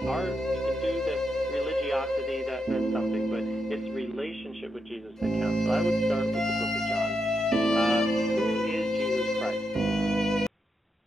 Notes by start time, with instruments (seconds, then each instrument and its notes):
0.01 grand piano C2, violin C5
2.67 grand piano A3 C4 E4
5.21 grand piano A1, violin C5
6.36 violin F5
6.95 violin E5
7.52 grand piano A3 C4 E4, violin D5
8.08 violin C5
8.37 violin B4
8.64 violin C5
9.75 grand piano G#1, violin B4